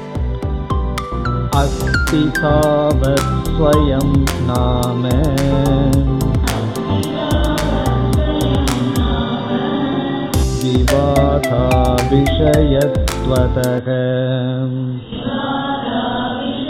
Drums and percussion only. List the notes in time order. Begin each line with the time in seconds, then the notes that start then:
0.15 kick
0.43 kick
0.70 kick
0.98 finger snap
1.53 kick, closed hi-hat, crash
1.80 closed hi-hat
1.94 kick
2.08 clap, closed hi-hat
2.35 closed hi-hat
2.63 closed hi-hat
2.91 kick, closed hi-hat
3.04 closed hi-hat
3.18 clap, closed hi-hat
3.45 closed hi-hat
3.73 kick, closed hi-hat
4.01 closed hi-hat
4.14 kick
4.28 clap, closed hi-hat
4.55 kick, closed hi-hat
4.83 closed hi-hat
5.11 kick, closed hi-hat
5.24 closed hi-hat
5.38 clap, closed hi-hat
5.66 closed hi-hat
5.93 kick, closed hi-hat
6.21 closed hi-hat
6.35 kick
6.48 clap, closed hi-hat
6.76 closed hi-hat
7.03 closed hi-hat
7.31 kick, closed hi-hat
7.44 closed hi-hat
7.58 clap, closed hi-hat
7.86 closed hi-hat
8.13 kick, closed hi-hat
8.41 closed hi-hat
8.55 kick
8.68 clap, closed hi-hat
8.96 kick, closed hi-hat
10.34 kick, closed hi-hat, crash
10.61 closed hi-hat
10.75 kick
10.89 clap, closed hi-hat
11.16 closed hi-hat
11.44 closed hi-hat
11.71 kick, closed hi-hat
11.85 closed hi-hat
11.99 clap, closed hi-hat
12.26 closed hi-hat
12.54 kick, closed hi-hat
12.81 closed hi-hat
12.95 kick
13.09 clap, closed hi-hat
13.36 kick, closed hi-hat
13.64 closed hi-hat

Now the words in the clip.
अस्ति तावत् स्वयं नाम विवाधा विषयत्वतः